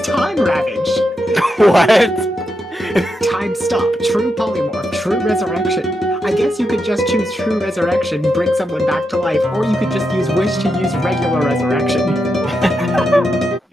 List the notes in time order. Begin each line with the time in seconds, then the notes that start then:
0.08 D5
0.17 D5
0.37 C5
0.46 C5
0.55 C5
0.76 C5
0.87 C5
0.96 C5
1.17 A#4
1.27 A#4
1.37 A#4
1.58 F#4
1.68 F#4
1.78 F#4
1.99 F#4
2.07 F#4
2.18 F#4
2.37 A4
2.48 A4
2.59 A4
2.80 A4
2.90 A4
3.00 A4
3.21 A#4
3.31 A#4
3.41 A#4
3.60 A#4
3.71 A#4
3.79 A#4
4.00 A#4
4.09 A#4
4.19 A#4
4.37 C5
4.47 C5
4.55 C5
4.73 D5
4.83 D5
4.92 D5
5.11 F#4
5.20 F#4
5.29 F#4
5.46 F#4
5.56 F#4
5.65 F#4
5.84 F#4
5.92 F#4
6.01 F#4
6.22 G#4
6.31 G#4
6.40 G#4
6.60 A#4
6.69 A#4
6.78 A#4
6.98 B4
7.08 B4
7.19 B4
7.39 D5
7.50 D5
7.60 D5
7.82 C5
7.92 C5
8.03 C5
8.24 C5
8.35 C5
8.46 C5
8.69 C5
8.80 C5
8.91 C5
9.13 C5
9.23 C5
9.34 C5
9.44 C3
9.54 D#5
9.63 D#5
9.73 D#5
9.83 C4
9.91 D#5
10.00 D#5
10.10 D#5
10.20 G4
10.29 D#5
10.37 D#5
10.46 D#5
10.55 G3
10.65 F5
10.74 F5
10.84 F5
10.93 B2
11.02 G5
11.12 G5
11.22 G5
11.33 B3
11.41 B4
11.51 B4
11.60 B4
11.70 G4
11.79 D5
11.89 D5
11.98 D5
12.07 G3
12.16 D5
12.25 D5
12.34 D5
12.44 B2
12.53 D#5
12.62 D#5
12.70 D#5
12.80 F3
12.88 D#5
12.98 D#5
13.06 D#5
13.15 F4
13.25 D#5
13.33 D#5
13.41 D#5
13.51 G4